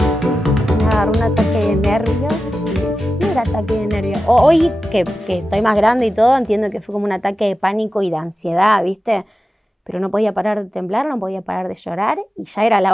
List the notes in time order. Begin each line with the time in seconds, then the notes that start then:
0.00 D4 F#4 A4 B4, kick, snare
0.11 B1
0.22 D4 F#4 A4 B4, high tom
0.34 A1
0.45 C#2 D4 F#4 A4 B4, mid tom
0.57 mid tom
0.68 B1 D4 F#4 A4 B4, floor tom
0.80 A1, floor tom
0.91 B1 D4 A4 B4, kick, closed hi-hat
1.14 F#1 D4 A4 B4, kick, closed hi-hat
1.37 F#2 D4 A4 D5, snare, closed hi-hat
1.50 snare
1.61 D4 A4 C#5, closed hi-hat
1.72 D2
1.84 B2 D4 A4 D5, kick, closed hi-hat
2.06 F#1 D4 A4 B4, kick, snare, closed hi-hat
2.29 B1 D4 A4 C#5, snare, closed hi-hat
2.52 A#1 D4 A4 B4, closed hi-hat
2.65 snare
2.76 B1 D4 A4 D5, kick, closed hi-hat
2.98 F#1 D4 A4 B4, closed hi-hat
3.21 D4 A4 D5, snare, closed hi-hat
3.45 F#2 D4 A4 B4, kick, closed hi-hat
3.68 B2 D4 A4 B4, kick, closed hi-hat
3.91 F#1 D4 A4 D5, kick, closed hi-hat
4.03 closed hi-hat
4.14 E1 E5, snare, closed hi-hat
4.37 D#2 F#4 D5, kick, closed hi-hat
4.50 snare
4.60 E2 E4 G4 D5, kick, closed hi-hat
4.83 B1 E4 G4 D5, kick, closed hi-hat
5.06 E4 G4 D5, snare, closed hi-hat
5.20 snare
5.29 G2 E4 G4 A4, closed hi-hat
5.41 E2
5.53 E3 E4 G4 B4, kick, closed hi-hat
5.75 B1 E4 G4 D5, kick, closed hi-hat
5.88 closed hi-hat
5.98 E2 E4 G4 D5, snare, closed hi-hat
6.22 D#2 E4 G4 A4, closed hi-hat
6.35 snare
6.45 E2 E4 G4 D5, kick, closed hi-hat
6.68 B1 E4 G4 D5, closed hi-hat
6.91 E4 G4 D5, snare, closed hi-hat
7.14 G2 E4 G4 D5, kick, closed hi-hat
7.26 E2
7.38 E3 E4 G4 E5, kick, closed hi-hat
7.60 B1 E4 G4 D5, kick, closed hi-hat
7.72 closed hi-hat
7.84 D2 D5 B5, snare
8.00 snare
8.07 D#2 B4 G5
8.14 floor tom